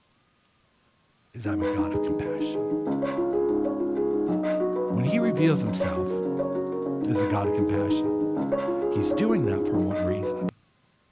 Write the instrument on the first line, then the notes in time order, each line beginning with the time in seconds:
felt piano
1.45 G#2
1.61 B4
1.78 D#4
1.93 G#4
2.08 D#3
2.25 B4
2.39 D#4
2.55 G#4
2.71 D#3
2.87 C#2
3.02 C#5
3.17 F4
3.33 G#4
3.49 G#2
3.65 C#5
3.80 F4
3.96 G#4
4.13 G#2
4.28 B1
4.43 D#5
4.60 F#4
4.76 B4
4.90 F#2
5.07 D#5
5.21 F#4
5.37 B4
5.51 F#2
5.66 F#2
5.80 C#5
5.96 F#4
6.10 A#4
6.25 C#3
6.39 C#5
6.55 F#4
6.72 A#4
6.86 C#3
7.01 G#2
7.15 B4
7.29 D#4
7.44 G#4
7.60 D#3
7.74 B4
7.90 D#4
8.05 G#4
8.21 D#3
8.36 C#2
8.52 C#5
8.67 F4
8.82 G#4
8.97 G#2
9.10 C#5
9.28 F4
9.43 G#4
9.60 G#2
9.74 B1
9.91 D#5
10.07 F#4
10.22 B4
10.41 F#2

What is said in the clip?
is I'm a God of compassion. When he reveals himself as a God of compassion, he's doing that for one reason